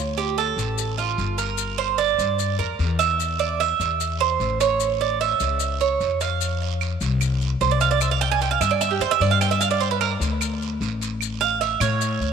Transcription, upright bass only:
0.00 0.52 D2 medium
0.57 1.14 A1 medium
1.18 2.13 G1 medium
2.18 2.56 G2 medium
2.59 2.78 F2 medium
2.79 3.74 E2 medium
3.80 4.36 E2 medium
4.39 5.34 A1 medium
5.40 5.97 C#2 medium
6.00 6.95 F2 medium
7.01 7.57 C2 medium
7.61 8.55 C2 medium
8.61 8.98 G2 medium
9.00 9.19 F2 medium
9.20 10.15 G2 medium
10.20 10.77 D2 medium
10.80 11.75 A1 medium
11.80 12.18 A2 loud
12.20 12.32 D2 medium

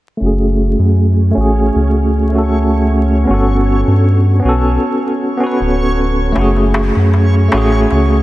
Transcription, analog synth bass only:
0.21 0.76 F#1 medium
0.79 1.33 F#2 medium
1.37 1.71 A1 medium
1.76 3.26 C#2 medium
3.29 3.84 G1 medium
3.88 4.41 G2 medium
4.45 4.78 B1 medium
5.60 6.33 D1 medium
6.37 6.91 F#1 medium
6.97 7.49 F#2 medium
7.54 7.87 A1 medium
7.92 8.22 C#2 medium

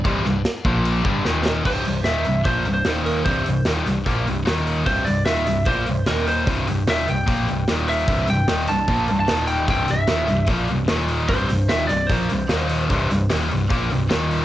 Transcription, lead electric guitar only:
1.67 2.08 C5 loud
2.04 2.46 E5 medium
2.46 2.72 C5 medium
2.74 3.05 C5 medium
3.05 3.24 A#4 medium
3.25 3.63 C5 medium
4.87 5.08 C5 medium
5.05 5.25 D5 medium
5.25 5.68 E5 medium
5.66 6.07 C5 medium
6.07 6.28 A#4 medium
6.28 6.65 C5 medium
6.90 7.08 E5 medium
7.10 7.85 G5 medium
7.89 8.26 E5 medium
8.30 8.68 G5 loud
8.68 9.19 A5 loud
9.20 9.47 A5 medium
9.47 9.67 G5 medium
9.70 9.90 G5 loud
9.91 10.46 E5 medium
11.29 11.71 C5 loud
11.69 11.87 E5 loud
11.87 12.09 D5 medium
12.07 14.05 C5 medium

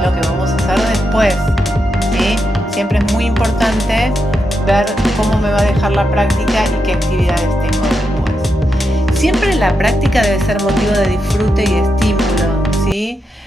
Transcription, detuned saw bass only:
0.00 0.67 C2 medium
0.68 0.93 G1 medium
0.94 2.10 G1 medium
2.11 2.55 G1 loud
2.91 3.53 C2 medium
3.54 4.78 G1 loud
4.97 5.58 G1 medium
5.59 5.68 A#1 loud
5.69 6.39 C2 medium
6.40 6.65 G1 loud
6.65 7.81 G1 medium
7.83 8.26 G1 loud
8.27 8.61 D#2 medium
8.62 9.24 C2 loud
9.26 10.50 G1 loud
10.69 11.29 G1 medium
11.30 11.39 A#1 loud
11.40 12.10 C2 medium
12.11 12.36 G1 medium
12.37 12.92 G1 medium

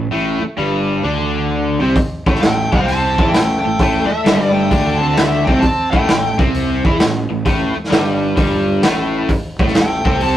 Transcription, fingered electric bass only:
0.00 0.11 A1 medium
0.11 0.40 A1 medium
0.43 muted fingered electric bass stroke soft
0.58 1.01 G1 medium
1.04 1.77 D2 medium
1.82 1.96 C2 medium
2.26 2.41 A1 medium
2.43 2.71 A1 medium
2.72 3.15 C2 medium
3.18 3.33 E2 medium
3.35 3.63 A1 medium
3.66 3.79 A1 medium
3.80 4.08 A1 medium
4.11 muted fingered electric bass stroke soft
4.26 4.69 G1 medium
4.71 5.44 D2 medium
5.48 5.62 C2 medium
5.93 6.08 A1 medium
6.09 6.38 A1 medium
6.39 6.82 C2 medium
6.85 6.99 E2 medium
7.00 7.29 A1 medium
7.30 7.45 A1 medium
7.46 7.75 A1 medium
7.76 muted fingered electric bass stroke soft
7.92 8.35 G1 medium
8.37 8.80 G1 medium
8.84 9.27 A1 medium
9.59 9.74 A1 medium
9.76 10.04 A1 medium
10.05 10.36 C2 medium

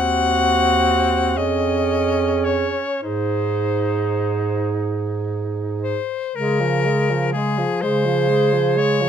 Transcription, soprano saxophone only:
0.00 1.39 F#5 medium
1.37 2.46 D#5 medium
2.44 3.02 C#5 medium
3.03 4.70 C5 medium
5.82 6.37 C5 medium
6.35 7.32 A#4 medium
7.33 7.83 G#4 medium
7.82 8.80 C5 medium
8.78 9.09 C#5 medium

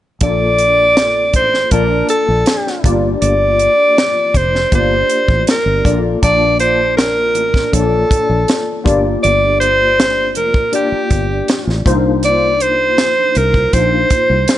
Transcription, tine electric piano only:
0.21 1.47 A#3 medium
0.21 1.47 D4 medium
0.21 1.47 F4 medium
0.21 1.47 A4 medium
0.21 1.47 D5 medium
1.72 2.82 A#3 medium
1.72 2.83 D4 medium
1.72 2.84 F4 soft
1.72 2.84 D5 medium
1.72 2.84 A5 medium
2.84 4.09 A#3 medium
2.84 4.10 D4 medium
2.84 4.10 F4 medium
2.84 4.10 G4 medium
2.84 4.10 D5 medium
4.72 5.84 A#3 medium
4.72 5.84 D4 medium
4.72 5.84 F4 medium
4.72 5.85 G4 medium
4.72 5.84 D5 medium
5.85 6.16 A#3 medium
5.85 6.16 D4 medium
5.85 6.16 F4 medium
5.85 6.16 A4 medium
5.85 6.16 D5 medium
6.22 7.48 A#3 medium
6.22 7.48 D4 medium
6.22 7.48 F4 medium
6.22 7.48 D5 medium
6.22 7.48 A5 medium
7.72 8.83 A#3 medium
7.72 8.83 D4 medium
7.72 8.83 F4 soft
7.72 8.86 A4 medium
7.72 7.80 C#5 soft
7.80 8.84 D5 medium
8.84 10.10 A#3 medium
8.84 10.10 D4 medium
8.84 10.10 F4 medium
8.84 10.11 G4 medium
8.84 10.11 D5 loud
10.72 11.84 A#3 medium
10.72 11.85 D4 medium
10.72 11.86 F4 medium
10.72 11.86 G4 medium
10.72 11.86 D5 medium
11.85 13.11 A#3 medium
11.85 13.11 D4 medium
11.85 13.12 D#4 medium
11.85 13.12 F4 medium
11.85 13.12 C5 loud
13.73 14.57 A#3 medium
13.73 14.57 D4 medium
13.73 14.57 D#4 medium
13.73 14.57 F4 medium
13.73 14.57 C5 medium

